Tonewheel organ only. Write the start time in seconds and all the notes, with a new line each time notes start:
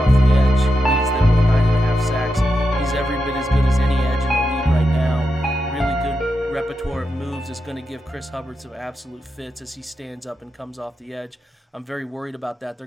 Already playing: A3 D#4 F#4 C5
2.34 D4 F#4 A4 C#5
2.72 C#4 F4 G#4 C5
4.62 C#4 F4 F#4 A#4
6.91 C4 D#4 F#4 A4